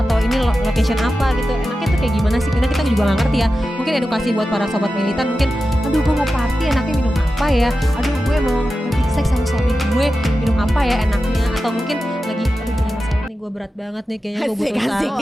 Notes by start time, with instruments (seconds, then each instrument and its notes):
Already playing: tine electric piano A2 E3 A3 C4 E4, string section E5
0.10 808-style bass E1, tine electric piano E3, clean electric guitar B3 B4, string section G#5 D6, kick, closed hi-hat
0.21 closed hi-hat
0.32 tine electric piano B3, clap, closed hi-hat
0.43 808-style bass E1, kick, closed hi-hat
0.54 808-style bass E1, soft synth lead B4, closed hi-hat
0.65 clean electric guitar C4 C5, closed hi-hat
0.76 808-style bass B1, tine electric piano D4, soft synth lead A4, kick, open hi-hat
0.87 clean electric guitar D4 D5, closed hi-hat
0.98 tine electric piano E4, clap, closed hi-hat
1.09 808-style bass G#2, clean electric guitar C4 C5, closed hi-hat
1.20 808-style bass E1, tine electric piano D4, soft synth lead G#4, kick, closed hi-hat
1.31 clean electric guitar B3 B4, closed hi-hat
1.42 tine electric piano B3, closed hi-hat
1.64 tine electric piano G#3, clean electric guitar G#3 G#4, soft synth lead B4, closed hi-hat
1.86 808-style bass D2, analog polysynth C3 D3 F3, tine electric piano D3, clean electric guitar A3 A4, string section C5 F5, kick, closed hi-hat
1.98 closed hi-hat
2.08 tine electric piano F3, closed hi-hat
2.19 808-style bass D2, kick, closed hi-hat
2.31 soft synth lead A4, closed hi-hat
2.41 clean electric guitar B3 B4, closed hi-hat
2.53 808-style bass D2, tine electric piano C4, soft synth lead B4, kick
2.64 clean electric guitar C4 C5, closed hi-hat
2.75 tine electric piano D4, clap, closed hi-hat
2.85 clean electric guitar B3 B4, closed hi-hat
2.97 tine electric piano C4, closed hi-hat
3.07 clean electric guitar A3 A4, closed hi-hat
3.19 808-style bass D3, tine electric piano A3, kick, clap, closed hi-hat
3.41 808-style bass F1, tine electric piano F3, soft synth lead C5, kick, closed hi-hat
3.63 tine electric piano F3, clean electric guitar B3 B4, string section A4 E5 E6
3.85 tine electric piano A3
4.07 soft synth lead B4
4.18 clean electric guitar C4 C5
4.29 tine electric piano E4, soft synth lead A4
4.40 clean electric guitar D4 D5
4.51 tine electric piano F4
4.62 clean electric guitar C4 C5
4.73 tine electric piano E4, soft synth lead E5
4.84 clean electric guitar B3 B4
4.95 tine electric piano C4, soft synth lead D5
5.17 tine electric piano A3, clean electric guitar A3 A4, soft synth lead C5
5.39 808-style bass A1, tine electric piano A2, analog polysynth A2 C3 E3, clean electric guitar A3 A4, string section C5 A5, kick, closed hi-hat
5.51 closed hi-hat
5.61 808-style bass C2, tine electric piano E3, closed hi-hat
5.72 808-style bass A1, kick, closed hi-hat
5.84 soft synth lead A4, closed hi-hat
5.94 clean electric guitar B3 B4, closed hi-hat
6.06 808-style bass A1, tine electric piano C4, soft synth lead B4, kick
6.17 clean electric guitar C4 C5, closed hi-hat
6.27 tine electric piano E4, clap, closed hi-hat
6.38 clean electric guitar B3 B4, closed hi-hat
6.50 tine electric piano C4, closed hi-hat
6.61 clean electric guitar A3 A4, closed hi-hat
6.72 808-style bass A1, tine electric piano A3, kick, clap, closed hi-hat
6.94 808-style bass C2, tine electric piano E3, soft synth lead C5, kick, closed hi-hat
7.16 808-style bass E1, tine electric piano E3, clean electric guitar B3 B4, string section D5 G#5, kick, closed hi-hat
7.27 closed hi-hat
7.38 tine electric piano B3, clap, closed hi-hat
7.48 808-style bass E1, kick, closed hi-hat
7.60 808-style bass E1, soft synth lead B4, closed hi-hat
7.71 clean electric guitar C4 C5, closed hi-hat
7.82 808-style bass B1, tine electric piano D4, soft synth lead A4, kick, open hi-hat
7.93 clean electric guitar D4 D5, closed hi-hat
8.04 tine electric piano E4, clap, closed hi-hat
8.15 808-style bass G#2, clean electric guitar C4 C5, closed hi-hat
8.26 808-style bass E1, tine electric piano D4, soft synth lead G#4, kick, closed hi-hat
8.37 clean electric guitar B3 B4, closed hi-hat
8.48 tine electric piano B3, closed hi-hat
8.70 tine electric piano G#3, clean electric guitar G#3 G#4, soft synth lead B4, closed hi-hat
8.92 808-style bass D2, analog polysynth C3 D3 F3, tine electric piano D3, clean electric guitar A3 A4, string section C5 F5 D6, kick, closed hi-hat
9.04 closed hi-hat
9.14 tine electric piano F3, closed hi-hat
9.25 808-style bass D2, kick, closed hi-hat
9.36 soft synth lead A4, closed hi-hat
9.47 clean electric guitar B3 B4, closed hi-hat
9.58 808-style bass D2, tine electric piano C4, soft synth lead B4, kick
9.70 clean electric guitar C4 C5, closed hi-hat
9.80 tine electric piano D4, clap, closed hi-hat
9.91 clean electric guitar B3 B4, closed hi-hat
10.03 tine electric piano C4, closed hi-hat
10.13 clean electric guitar A3 A4, closed hi-hat
10.24 808-style bass D3, tine electric piano A3, kick, clap, closed hi-hat
10.46 808-style bass D2, tine electric piano F3, soft synth lead C5, kick, closed hi-hat
10.68 808-style bass F1, tine electric piano F3, clean electric guitar B3 B4, string section A4 E5 E6, kick, closed hi-hat
10.80 closed hi-hat
10.90 tine electric piano A3, clap, closed hi-hat
11.01 808-style bass F1, kick, closed hi-hat
11.13 808-style bass F1, soft synth lead B4, closed hi-hat
11.24 clean electric guitar C4 C5, closed hi-hat
11.35 808-style bass F1, tine electric piano E4, soft synth lead A4, kick, open hi-hat
11.46 clean electric guitar D4 D5, closed hi-hat
11.57 tine electric piano F4, clap, closed hi-hat
11.68 clean electric guitar C4 C5, closed hi-hat
11.79 tine electric piano E4, soft synth lead E5, closed hi-hat
11.90 clean electric guitar B3 B4, closed hi-hat
12.01 tine electric piano C4, soft synth lead D5, closed hi-hat
12.23 tine electric piano A3, clean electric guitar A3 A4, soft synth lead C5, closed hi-hat
12.45 808-style bass A1, clean electric guitar A3 A4, kick, closed hi-hat, downlifter
12.57 closed hi-hat
12.67 808-style bass C2, closed hi-hat
12.78 808-style bass A1, kick, closed hi-hat
12.89 closed hi-hat
13.00 clean electric guitar B3 B4, closed hi-hat
13.11 808-style bass A1, kick
13.23 clean electric guitar C4 C5